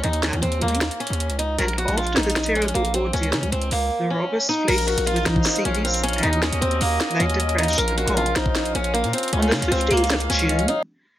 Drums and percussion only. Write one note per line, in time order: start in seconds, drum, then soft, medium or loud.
0.04 closed hi-hat medium
0.13 closed hi-hat medium
0.23 snare loud
0.23 closed hi-hat medium
0.33 closed hi-hat medium
0.43 closed hi-hat medium
0.52 closed hi-hat soft
0.61 closed hi-hat soft
0.61 open hi-hat medium
0.68 closed hi-hat medium
0.75 closed hi-hat medium
0.81 snare loud
0.81 closed hi-hat medium
0.91 closed hi-hat medium
1.00 closed hi-hat soft
1.07 closed hi-hat medium
1.13 closed hi-hat medium
1.20 closed hi-hat medium
1.30 closed hi-hat medium
1.39 closed hi-hat loud
1.59 closed hi-hat medium
1.68 closed hi-hat medium
1.78 closed hi-hat medium
1.88 closed hi-hat medium
1.98 closed hi-hat medium
2.07 closed hi-hat soft
2.17 snare loud
2.17 closed hi-hat soft
2.23 closed hi-hat medium
2.30 closed hi-hat medium
2.36 snare loud
2.36 closed hi-hat medium
2.46 closed hi-hat medium
2.55 closed hi-hat soft
2.62 closed hi-hat medium
2.68 closed hi-hat medium
2.75 closed hi-hat medium
2.85 closed hi-hat medium
2.94 closed hi-hat medium
3.13 closed hi-hat medium
3.23 closed hi-hat medium
3.33 snare loud
3.33 closed hi-hat medium
3.43 closed hi-hat medium
3.52 closed hi-hat medium
3.62 closed hi-hat soft
3.71 open hi-hat medium
4.68 closed hi-hat medium
4.68 crash loud
4.78 closed hi-hat medium
4.88 closed hi-hat medium
4.98 closed hi-hat medium
5.07 closed hi-hat medium
5.16 closed hi-hat soft
5.26 snare loud
5.26 closed hi-hat medium
5.36 kick medium
5.45 snare loud
5.45 closed hi-hat medium
5.56 closed hi-hat medium
5.65 closed hi-hat medium
5.75 closed hi-hat medium
5.85 closed hi-hat medium
5.94 closed hi-hat medium
6.04 closed hi-hat medium
6.08 closed hi-hat medium
6.13 closed hi-hat medium
6.18 closed hi-hat medium
6.23 closed hi-hat medium
6.33 closed hi-hat medium
6.42 snare loud
6.42 closed hi-hat medium
6.53 closed hi-hat medium
6.62 closed hi-hat medium
6.71 closed hi-hat soft
6.81 open hi-hat medium
7.00 snare loud
7.00 closed hi-hat medium
7.11 closed hi-hat medium
7.20 closed hi-hat medium
7.30 closed hi-hat medium
7.40 closed hi-hat medium
7.49 closed hi-hat medium
7.59 closed hi-hat medium
7.63 closed hi-hat medium
7.68 closed hi-hat medium
7.73 closed hi-hat medium
7.78 closed hi-hat medium
7.88 closed hi-hat medium
7.98 closed hi-hat medium
8.08 closed hi-hat medium
8.17 closed hi-hat medium
8.26 closed hi-hat soft
8.36 snare loud
8.36 closed hi-hat medium
8.46 kick medium
8.55 snare loud
8.55 closed hi-hat medium
8.65 closed hi-hat medium
8.75 closed hi-hat medium
8.84 closed hi-hat medium
8.95 closed hi-hat medium
9.04 closed hi-hat medium
9.13 closed hi-hat medium
9.18 closed hi-hat medium
9.23 closed hi-hat medium
9.28 closed hi-hat medium
9.33 closed hi-hat medium
9.42 closed hi-hat medium
9.52 snare loud
9.52 closed hi-hat medium
9.62 closed hi-hat medium
9.72 closed hi-hat medium
9.81 closed hi-hat soft
9.91 closed hi-hat medium
9.91 open hi-hat medium
9.97 closed hi-hat medium
10.04 closed hi-hat medium
10.10 snare loud
10.10 closed hi-hat medium
10.20 closed hi-hat medium
10.30 closed hi-hat medium
10.39 closed hi-hat medium
10.49 closed hi-hat medium
10.59 closed hi-hat medium
10.68 closed hi-hat medium